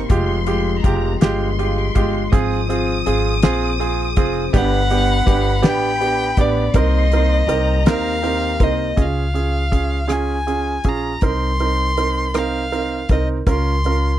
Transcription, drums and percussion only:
0, 0, Header, 1, 2, 480
1, 0, Start_track
1, 0, Tempo, 738007
1, 67, Time_signature, 6, 3, 24, 8
1, 4867, Tempo, 747198
1, 9172, End_track
2, 0, Start_track
2, 0, Title_t, "Drums"
2, 63, Note_on_c, 9, 42, 81
2, 65, Note_on_c, 9, 36, 107
2, 128, Note_off_c, 9, 42, 0
2, 130, Note_off_c, 9, 36, 0
2, 303, Note_on_c, 9, 42, 60
2, 368, Note_off_c, 9, 42, 0
2, 547, Note_on_c, 9, 36, 86
2, 547, Note_on_c, 9, 42, 64
2, 612, Note_off_c, 9, 36, 0
2, 612, Note_off_c, 9, 42, 0
2, 788, Note_on_c, 9, 42, 85
2, 795, Note_on_c, 9, 38, 112
2, 853, Note_off_c, 9, 42, 0
2, 860, Note_off_c, 9, 38, 0
2, 1036, Note_on_c, 9, 42, 49
2, 1101, Note_off_c, 9, 42, 0
2, 1270, Note_on_c, 9, 42, 67
2, 1273, Note_on_c, 9, 36, 88
2, 1335, Note_off_c, 9, 42, 0
2, 1338, Note_off_c, 9, 36, 0
2, 1513, Note_on_c, 9, 36, 110
2, 1513, Note_on_c, 9, 42, 82
2, 1578, Note_off_c, 9, 42, 0
2, 1579, Note_off_c, 9, 36, 0
2, 1756, Note_on_c, 9, 42, 62
2, 1821, Note_off_c, 9, 42, 0
2, 1992, Note_on_c, 9, 42, 73
2, 2057, Note_off_c, 9, 42, 0
2, 2227, Note_on_c, 9, 42, 86
2, 2233, Note_on_c, 9, 38, 110
2, 2292, Note_off_c, 9, 42, 0
2, 2298, Note_off_c, 9, 38, 0
2, 2477, Note_on_c, 9, 42, 50
2, 2542, Note_off_c, 9, 42, 0
2, 2707, Note_on_c, 9, 42, 67
2, 2713, Note_on_c, 9, 36, 90
2, 2772, Note_off_c, 9, 42, 0
2, 2778, Note_off_c, 9, 36, 0
2, 2950, Note_on_c, 9, 42, 83
2, 2951, Note_on_c, 9, 36, 112
2, 3015, Note_off_c, 9, 42, 0
2, 3016, Note_off_c, 9, 36, 0
2, 3190, Note_on_c, 9, 42, 56
2, 3255, Note_off_c, 9, 42, 0
2, 3427, Note_on_c, 9, 36, 95
2, 3431, Note_on_c, 9, 42, 67
2, 3492, Note_off_c, 9, 36, 0
2, 3496, Note_off_c, 9, 42, 0
2, 3662, Note_on_c, 9, 42, 90
2, 3669, Note_on_c, 9, 38, 110
2, 3727, Note_off_c, 9, 42, 0
2, 3734, Note_off_c, 9, 38, 0
2, 3910, Note_on_c, 9, 42, 51
2, 3975, Note_off_c, 9, 42, 0
2, 4142, Note_on_c, 9, 42, 70
2, 4146, Note_on_c, 9, 36, 90
2, 4207, Note_off_c, 9, 42, 0
2, 4211, Note_off_c, 9, 36, 0
2, 4383, Note_on_c, 9, 42, 91
2, 4386, Note_on_c, 9, 36, 116
2, 4448, Note_off_c, 9, 42, 0
2, 4451, Note_off_c, 9, 36, 0
2, 4628, Note_on_c, 9, 42, 58
2, 4693, Note_off_c, 9, 42, 0
2, 4869, Note_on_c, 9, 42, 69
2, 4933, Note_off_c, 9, 42, 0
2, 5109, Note_on_c, 9, 42, 89
2, 5116, Note_on_c, 9, 38, 102
2, 5173, Note_off_c, 9, 42, 0
2, 5180, Note_off_c, 9, 38, 0
2, 5352, Note_on_c, 9, 42, 50
2, 5416, Note_off_c, 9, 42, 0
2, 5585, Note_on_c, 9, 42, 66
2, 5586, Note_on_c, 9, 36, 86
2, 5649, Note_off_c, 9, 42, 0
2, 5650, Note_off_c, 9, 36, 0
2, 5824, Note_on_c, 9, 42, 69
2, 5825, Note_on_c, 9, 36, 89
2, 5889, Note_off_c, 9, 36, 0
2, 5889, Note_off_c, 9, 42, 0
2, 6069, Note_on_c, 9, 42, 50
2, 6133, Note_off_c, 9, 42, 0
2, 6305, Note_on_c, 9, 36, 72
2, 6309, Note_on_c, 9, 42, 55
2, 6370, Note_off_c, 9, 36, 0
2, 6373, Note_off_c, 9, 42, 0
2, 6542, Note_on_c, 9, 42, 76
2, 6549, Note_on_c, 9, 37, 84
2, 6607, Note_off_c, 9, 42, 0
2, 6613, Note_off_c, 9, 37, 0
2, 6790, Note_on_c, 9, 42, 43
2, 6854, Note_off_c, 9, 42, 0
2, 7021, Note_on_c, 9, 42, 56
2, 7028, Note_on_c, 9, 36, 75
2, 7086, Note_off_c, 9, 42, 0
2, 7092, Note_off_c, 9, 36, 0
2, 7261, Note_on_c, 9, 42, 70
2, 7268, Note_on_c, 9, 36, 97
2, 7326, Note_off_c, 9, 42, 0
2, 7333, Note_off_c, 9, 36, 0
2, 7508, Note_on_c, 9, 42, 49
2, 7573, Note_off_c, 9, 42, 0
2, 7751, Note_on_c, 9, 42, 58
2, 7815, Note_off_c, 9, 42, 0
2, 7988, Note_on_c, 9, 42, 76
2, 7995, Note_on_c, 9, 37, 88
2, 8053, Note_off_c, 9, 42, 0
2, 8059, Note_off_c, 9, 37, 0
2, 8238, Note_on_c, 9, 42, 43
2, 8302, Note_off_c, 9, 42, 0
2, 8468, Note_on_c, 9, 42, 59
2, 8472, Note_on_c, 9, 36, 82
2, 8532, Note_off_c, 9, 42, 0
2, 8536, Note_off_c, 9, 36, 0
2, 8710, Note_on_c, 9, 42, 75
2, 8711, Note_on_c, 9, 36, 101
2, 8774, Note_off_c, 9, 42, 0
2, 8776, Note_off_c, 9, 36, 0
2, 8950, Note_on_c, 9, 42, 52
2, 9015, Note_off_c, 9, 42, 0
2, 9172, End_track
0, 0, End_of_file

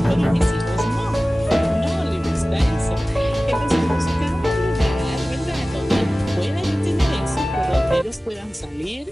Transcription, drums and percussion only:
0, 0, Header, 1, 2, 480
1, 0, Start_track
1, 0, Tempo, 732601
1, 267, Time_signature, 6, 3, 24, 8
1, 5257, End_track
2, 0, Start_track
2, 0, Title_t, "Drums"
2, 29, Note_on_c, 9, 45, 103
2, 39, Note_on_c, 9, 82, 31
2, 95, Note_off_c, 9, 45, 0
2, 104, Note_off_c, 9, 82, 0
2, 150, Note_on_c, 9, 43, 87
2, 153, Note_on_c, 9, 82, 30
2, 215, Note_off_c, 9, 43, 0
2, 219, Note_off_c, 9, 82, 0
2, 270, Note_on_c, 9, 36, 109
2, 270, Note_on_c, 9, 42, 83
2, 335, Note_off_c, 9, 36, 0
2, 336, Note_off_c, 9, 42, 0
2, 514, Note_on_c, 9, 42, 60
2, 580, Note_off_c, 9, 42, 0
2, 749, Note_on_c, 9, 42, 58
2, 815, Note_off_c, 9, 42, 0
2, 987, Note_on_c, 9, 42, 87
2, 992, Note_on_c, 9, 38, 105
2, 1052, Note_off_c, 9, 42, 0
2, 1057, Note_off_c, 9, 38, 0
2, 1228, Note_on_c, 9, 42, 68
2, 1294, Note_off_c, 9, 42, 0
2, 1466, Note_on_c, 9, 42, 64
2, 1531, Note_off_c, 9, 42, 0
2, 1703, Note_on_c, 9, 42, 87
2, 1705, Note_on_c, 9, 36, 105
2, 1769, Note_off_c, 9, 42, 0
2, 1771, Note_off_c, 9, 36, 0
2, 1944, Note_on_c, 9, 42, 65
2, 2009, Note_off_c, 9, 42, 0
2, 2188, Note_on_c, 9, 42, 67
2, 2254, Note_off_c, 9, 42, 0
2, 2426, Note_on_c, 9, 42, 93
2, 2431, Note_on_c, 9, 38, 108
2, 2492, Note_off_c, 9, 42, 0
2, 2497, Note_off_c, 9, 38, 0
2, 2668, Note_on_c, 9, 42, 69
2, 2733, Note_off_c, 9, 42, 0
2, 2911, Note_on_c, 9, 42, 71
2, 2977, Note_off_c, 9, 42, 0
2, 3147, Note_on_c, 9, 36, 106
2, 3148, Note_on_c, 9, 42, 95
2, 3212, Note_off_c, 9, 36, 0
2, 3213, Note_off_c, 9, 42, 0
2, 3389, Note_on_c, 9, 42, 67
2, 3454, Note_off_c, 9, 42, 0
2, 3630, Note_on_c, 9, 42, 67
2, 3696, Note_off_c, 9, 42, 0
2, 3866, Note_on_c, 9, 42, 95
2, 3871, Note_on_c, 9, 38, 107
2, 3932, Note_off_c, 9, 42, 0
2, 3937, Note_off_c, 9, 38, 0
2, 4110, Note_on_c, 9, 42, 69
2, 4175, Note_off_c, 9, 42, 0
2, 4347, Note_on_c, 9, 42, 67
2, 4412, Note_off_c, 9, 42, 0
2, 4584, Note_on_c, 9, 42, 89
2, 4586, Note_on_c, 9, 36, 101
2, 4649, Note_off_c, 9, 42, 0
2, 4651, Note_off_c, 9, 36, 0
2, 4829, Note_on_c, 9, 42, 61
2, 4894, Note_off_c, 9, 42, 0
2, 5068, Note_on_c, 9, 36, 74
2, 5072, Note_on_c, 9, 42, 59
2, 5133, Note_off_c, 9, 36, 0
2, 5137, Note_off_c, 9, 42, 0
2, 5257, End_track
0, 0, End_of_file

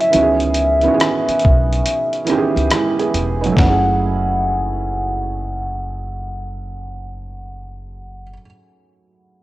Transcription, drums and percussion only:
0, 0, Header, 1, 2, 480
1, 0, Start_track
1, 0, Tempo, 857143
1, 77, Time_signature, 4, 2, 24, 8
1, 5280, End_track
2, 0, Start_track
2, 0, Title_t, "Drums"
2, 3, Note_on_c, 9, 42, 49
2, 59, Note_off_c, 9, 42, 0
2, 72, Note_on_c, 9, 42, 72
2, 128, Note_off_c, 9, 42, 0
2, 224, Note_on_c, 9, 42, 49
2, 280, Note_off_c, 9, 42, 0
2, 304, Note_on_c, 9, 42, 63
2, 360, Note_off_c, 9, 42, 0
2, 456, Note_on_c, 9, 42, 38
2, 512, Note_off_c, 9, 42, 0
2, 561, Note_on_c, 9, 42, 73
2, 566, Note_on_c, 9, 37, 108
2, 617, Note_off_c, 9, 42, 0
2, 622, Note_off_c, 9, 37, 0
2, 720, Note_on_c, 9, 42, 44
2, 776, Note_off_c, 9, 42, 0
2, 781, Note_on_c, 9, 42, 55
2, 811, Note_on_c, 9, 36, 81
2, 837, Note_off_c, 9, 42, 0
2, 867, Note_off_c, 9, 36, 0
2, 967, Note_on_c, 9, 42, 45
2, 1023, Note_off_c, 9, 42, 0
2, 1040, Note_on_c, 9, 42, 80
2, 1096, Note_off_c, 9, 42, 0
2, 1192, Note_on_c, 9, 42, 39
2, 1248, Note_off_c, 9, 42, 0
2, 1270, Note_on_c, 9, 42, 50
2, 1287, Note_on_c, 9, 37, 31
2, 1326, Note_off_c, 9, 42, 0
2, 1343, Note_off_c, 9, 37, 0
2, 1440, Note_on_c, 9, 42, 36
2, 1496, Note_off_c, 9, 42, 0
2, 1515, Note_on_c, 9, 42, 69
2, 1520, Note_on_c, 9, 37, 98
2, 1571, Note_off_c, 9, 42, 0
2, 1576, Note_off_c, 9, 37, 0
2, 1677, Note_on_c, 9, 42, 40
2, 1733, Note_off_c, 9, 42, 0
2, 1760, Note_on_c, 9, 42, 58
2, 1816, Note_off_c, 9, 42, 0
2, 1926, Note_on_c, 9, 42, 47
2, 1982, Note_off_c, 9, 42, 0
2, 1997, Note_on_c, 9, 36, 88
2, 2007, Note_on_c, 9, 38, 88
2, 2053, Note_off_c, 9, 36, 0
2, 2063, Note_off_c, 9, 38, 0
2, 5280, End_track
0, 0, End_of_file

